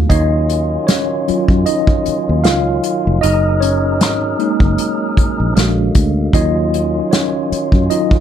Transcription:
Already playing: G#3 B3 D4 F4 F5
0.10 D#2 D#3 F#3 C#4 D#4 F4 D#5, kick, closed hi-hat
0.49 closed hi-hat
0.87 C#4 C#5, snare, closed hi-hat
1.28 F#3 C#4 F4, muted fingered electric bass stroke, closed hi-hat
1.48 F#2, kick
1.66 D#4 D#5, closed hi-hat
1.87 kick
2.06 muted fingered electric bass stroke, closed hi-hat
2.29 D#2
2.44 C#2 F4 F5, snare, closed hi-hat
2.83 closed hi-hat
3.07 F1
3.21 F#1 F#3 D#4 G#4 A#4 D#5, closed hi-hat
3.60 C#4 C#5, closed hi-hat
4.01 G#1, snare, closed hi-hat
4.39 G#3 A#3 D#4, closed hi-hat
4.60 F#1, kick
4.78 closed hi-hat
5.17 muted fingered electric bass stroke, kick, closed hi-hat
5.40 A#1
5.55 A#1 D3 G#3 A#3 D4 F#4, snare, closed hi-hat
5.95 D2, kick, closed hi-hat
6.33 D#2 D#3 F#3 C#4 D#4 F4 D#5, kick, closed hi-hat
6.74 closed hi-hat
7.11 C#4 C#5, snare, closed hi-hat
7.52 muted fingered electric bass stroke, closed hi-hat
7.72 F#2, kick
7.90 F#3 C#4 D#4 F4 D#5, closed hi-hat
8.11 kick

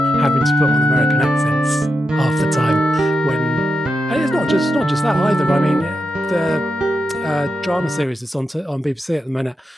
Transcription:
Already playing: C#3 C#4 E5
0.14 A#3
0.41 D3 F#5
0.68 A3
0.96 C4
1.24 A4 D5
1.52 C4
1.82 A3
2.09 D#3 A#4
2.39 G3
2.54 A4
2.69 D#4
2.98 G4 A#4
3.29 D#4
3.57 G3
3.85 C3 C5
4.16 A3
4.31 A#4
4.48 A3 D#4
4.81 D3 A4
5.15 F#3
5.48 F#3 C4
5.80 G2 A#4
6.15 G3
6.48 A#3
6.81 G4
7.15 A#3
7.47 G3
7.80 D3

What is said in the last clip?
having to put on American accents half the time when. And it's not just not just that either. I mean, the uh, drama series that's on t- on BBC at the minute,